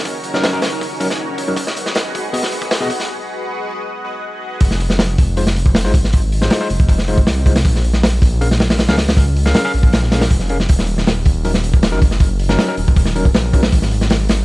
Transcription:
Already playing: F#1
0.05 C#4 D#4 F#4 A#4 C#5, kick, open hi-hat
0.23 open hi-hat
0.34 F#3 C#4 D#4 A#4, snare
0.43 snare, open hi-hat
0.53 F#3 C#4 D#4 A#4
0.62 D#1, snare, open hi-hat
0.81 kick, open hi-hat
1.00 F#3 C#4 D#4 F#4 A#4 C#5, open hi-hat
1.10 snare
1.19 A#1
1.38 open hi-hat
1.48 F#3 C#4 D#4 A#4
1.56 G#1 F#4 G#4 B4 D#5 F#5, kick, open hi-hat
1.67 snare
1.77 open hi-hat
1.86 snare
1.95 snare, open hi-hat
2.15 G#1, kick, open hi-hat
2.33 B3 F#4 G#4 D#5, open hi-hat
2.43 snare
2.52 F#4 G#4 B4 D#5 F#5, open hi-hat
2.62 kick
2.71 snare, open hi-hat
2.81 B1 B3 F#4 G#4 D#5, snare
2.90 kick, open hi-hat
3.00 snare
3.09 F#4 G#4 B4 D#5 F#5
4.04 F#4 G#4 B4 D#5 F#5
4.33 F#4 G#4 B4 D#5 F#5
4.61 F1, kick, open hi-hat
4.71 snare
4.80 open hi-hat
4.90 snare
4.99 snare, open hi-hat
5.18 F1, kick, open hi-hat
5.37 G#3 D#4 F4 C5, open hi-hat
5.47 snare
5.56 open hi-hat
5.66 kick
5.75 snare, open hi-hat
5.84 G#1 G#3 D#4 F4 C5, snare
5.94 kick, open hi-hat
6.04 snare
6.13 kick, open hi-hat
6.32 open hi-hat
6.42 G#3 D#4 F4 C5, snare
6.50 snare, open hi-hat
6.61 G#3 D#4 F4 C5
6.70 F1, open hi-hat
6.80 kick
6.89 kick, open hi-hat
6.99 snare
7.08 G#3 D#4 F4 C5, open hi-hat
7.18 kick
7.27 C2, snare, open hi-hat
7.46 G#3 D#4 F4 C5, kick, open hi-hat
7.56 snare, open hi-hat
7.65 A#1, kick, open hi-hat
7.75 snare
7.84 open hi-hat
7.93 snare
8.03 snare, open hi-hat
8.22 A#1, kick, open hi-hat
8.41 C#4 G#4 A#4 F5, open hi-hat
8.51 snare
8.60 snare, open hi-hat
8.70 snare, open hi-hat
8.78 snare, open hi-hat
8.88 C#2 C#4 G#4 A#4 F5, snare, open hi-hat
8.98 snare, open hi-hat
9.08 snare, open hi-hat
9.17 kick, open hi-hat
9.36 open hi-hat
9.46 C#4 G#4 A#4 F5, snare
9.54 snare, open hi-hat
9.65 C#4 G#4 A#4 F5
9.74 A#1, open hi-hat
9.83 kick
9.93 snare, open hi-hat
10.03 snare
10.12 C#4 G#4 A#4 F5, snare, open hi-hat
10.21 snare, open hi-hat
10.30 F1, kick, open hi-hat
10.40 snare
10.49 C#4 G#4 A#4 F5, open hi-hat
10.60 snare
10.69 D#1, kick, open hi-hat
10.79 snare
10.87 open hi-hat
10.98 snare
11.07 snare, open hi-hat
11.25 D#1, kick, open hi-hat
11.45 F#3 C#4 D#4 A#4, open hi-hat
11.54 snare
11.64 open hi-hat
11.74 kick
11.83 snare, open hi-hat
11.92 F#1 F#3 C#4 D#4 A#4, snare
12.02 kick, open hi-hat
12.11 snare
12.20 kick, open hi-hat
12.39 open hi-hat
12.49 F#3 C#4 D#4 A#4, snare
12.59 snare, open hi-hat
12.68 F#3 C#4 D#4 A#4
12.77 D#1, open hi-hat
12.88 kick
12.96 kick, open hi-hat
13.05 snare
13.15 F#3 C#4 D#4 A#4, open hi-hat
13.25 kick
13.34 A#1, snare, open hi-hat
13.53 F#3 C#4 D#4 A#4, kick, open hi-hat
13.63 snare, open hi-hat
13.72 G#1, kick, open hi-hat
13.82 snare
13.91 open hi-hat
14.01 snare
14.10 snare, open hi-hat
14.29 G#1, snare, open hi-hat

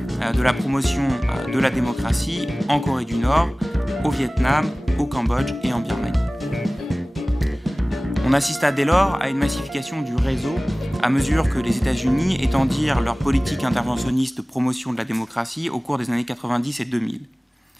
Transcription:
Already playing: F3 G#3 F4
0.08 A#1 D3 G#3 C#4, closed hi-hat, muted conga
0.21 muted conga
0.33 D4 G#4 D5, muted slap bass stroke, kick, closed hi-hat
0.46 A#2, snare, high conga
0.59 snare, closed hi-hat
0.71 muted clean electric guitar stroke, muted slap bass stroke
0.84 F2 D4 G#4 C#5 F5, kick, closed hi-hat, high conga, low conga
0.98 muted clean electric guitar stroke
1.10 D5, muted clean electric guitar stroke, closed hi-hat, muted conga, high conga, low conga
1.22 A#2, kick, snare
1.28 A#4
1.34 D4 G#4 D5, closed hi-hat, high conga
1.45 A#2 C#5, muted clean electric guitar stroke
1.60 A#2, snare, closed hi-hat, high conga
1.72 A#1, muted clean electric guitar stroke, muted conga, low conga
1.78 D5
1.84 D4 G#4 C#5, snare, open hi-hat
1.98 B1, muted clean electric guitar stroke, high conga
2.10 A#1 D3 G#3 A#3 C#4, kick, closed hi-hat
2.35 D4 G#4 D5, muted slap bass stroke, closed hi-hat
2.48 A#2, snare, high conga
2.60 muted clean electric guitar stroke, snare, closed hi-hat, muted conga
2.73 D4 G#4 C#5, muted slap bass stroke, muted conga
2.86 F2, muted clean electric guitar stroke, snare, closed hi-hat, high conga, low conga
3.01 muted clean electric guitar stroke
3.10 D4 G#4 C#5, closed hi-hat, muted conga, high conga
3.23 muted slap bass stroke, kick, snare
3.36 D2, muted clean electric guitar stroke, kick, closed hi-hat, high conga
3.50 muted clean electric guitar stroke
3.61 A#4, snare, closed hi-hat, muted conga, high conga
3.74 A#1, muted clean electric guitar stroke, kick, muted conga, low conga
3.80 D5
3.87 C2 D4 G#4 D5, snare, closed hi-hat
3.96 B1 F5
4.00 muted clean electric guitar stroke, high conga
4.12 A#1, closed hi-hat, muted conga
4.24 muted conga
4.29 E5
4.36 D3 G#3 C#4 D4 G#4 D5, muted slap bass stroke, kick, closed hi-hat
4.46 D5
4.50 A#2, snare, high conga
4.63 snare, closed hi-hat, muted conga
4.75 muted slap bass stroke, muted clean electric guitar stroke, muted conga
4.88 F2 D4 G#4 C#5, kick, closed hi-hat, high conga, low conga
5.02 muted clean electric guitar stroke
5.13 muted clean electric guitar stroke, closed hi-hat, muted conga, high conga
5.26 muted slap bass stroke, kick, snare, muted conga
5.38 C#2 D4 G#4 D5 E5, closed hi-hat, high conga
5.52 muted clean electric guitar stroke
5.64 D3 G#3 C#4, snare, closed hi-hat, high conga
5.76 muted clean electric guitar stroke, low conga
5.89 A#1 D4 G#4 C#5 F5, snare, closed hi-hat
6.02 B1, muted clean electric guitar stroke, high conga
6.14 A#1 E5, kick, closed hi-hat
6.27 D5, muted conga
6.39 C#3 D3 G#3 D4 G#4 D5, muted slap bass stroke, closed hi-hat
6.52 A#2, snare, high conga
6.65 muted clean electric guitar stroke, snare, closed hi-hat, muted conga
6.77 D4 G#4 C#5, muted slap bass stroke, muted conga
6.90 F2, muted clean electric guitar stroke, snare, closed hi-hat, high conga, low conga
7.04 muted clean electric guitar stroke
7.15 D4 G#4 C#5, closed hi-hat, muted conga, high conga
7.28 muted slap bass stroke, kick, snare, muted conga
7.40 D2, muted clean electric guitar stroke, kick, closed hi-hat, high conga
7.53 muted clean electric guitar stroke
7.66 D3 G#3 C#4, snare, closed hi-hat, high conga
7.78 A#1, muted clean electric guitar stroke, kick, low conga
7.91 C2 D4 G#4 D5, snare, closed hi-hat
8.04 B1, muted clean electric guitar stroke, high conga
8.16 A#1 D4 G#4 C#5 D5, kick, snare, crash
8.43 F5
8.55 F5
8.69 E5
8.91 A#1 D3 G#3 C#4 D4 G#4 C#5 D5, kick, snare
9.06 A#4
9.41 A#1 D4 G#4 C#5 D5, kick, snare, crash
9.57 C#5
9.69 F5
10.18 F#1 F3 G#3 A#3 C#4, kick, crash
10.42 A#3 F4 A#4 D#5, closed hi-hat
10.56 A#1, snare, high conga
10.68 G#1 A#3 F4, muted clean electric guitar stroke, snare, closed hi-hat
10.80 F4 A#4 C#5
10.92 F#3 A#3 F4, muted clean electric guitar stroke, snare, closed hi-hat, high conga, low conga
11.05 muted clean electric guitar stroke
11.17 F#1 F4 A#4 C#5, closed hi-hat, muted conga, high conga
11.31 F#3 A#3 F4, kick, snare, muted conga
11.44 F#2, muted clean electric guitar stroke, kick, closed hi-hat, high conga
11.56 F#3 A#3 F4, muted clean electric guitar stroke
11.69 muted slap bass stroke, snare, closed hi-hat, high conga
11.81 C#2 F#3 A#3 F4, muted clean electric guitar stroke, kick, low conga
11.94 F4 A#4 D#5, closed hi-hat
12.06 G1 F#3 A#3 F4, muted clean electric guitar stroke, high conga
12.19 F#1, closed hi-hat
12.32 muted conga
12.44 A#3 F4 A#4 D#5, kick, closed hi-hat
12.58 G#1, snare, high conga
12.70 A#1 A#3 F4, snare, closed hi-hat, muted conga
12.83 muted clean electric guitar stroke
12.95 F#3 A#3 F4 A#4 C#5, kick, open hi-hat, high conga, low conga
13.09 muted clean electric guitar stroke
13.20 F#1, muted clean electric guitar stroke, closed hi-hat, high conga
13.33 F#3 A#3 F4, kick, snare
13.45 F#2 F4 A#4 D#5, closed hi-hat, high conga
13.58 F#3 A#3 F4, muted clean electric guitar stroke
13.71 C#2, snare, closed hi-hat, muted conga, high conga
13.83 muted clean electric guitar stroke, muted conga, low conga
13.96 A#1 F#3 A#3 F4 A#4 C#5, snare, closed hi-hat
14.08 muted clean electric guitar stroke

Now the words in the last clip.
euh, de la promotion de la démocratie en Corée du Nord, au Vietnam, au Cambodge et en Birmanie. On assista dès lors à une massification du réseau à mesure que les États-Unis étendirent leur politique interventionniste de promotion de la démocratie au cours des années 90 et 2000.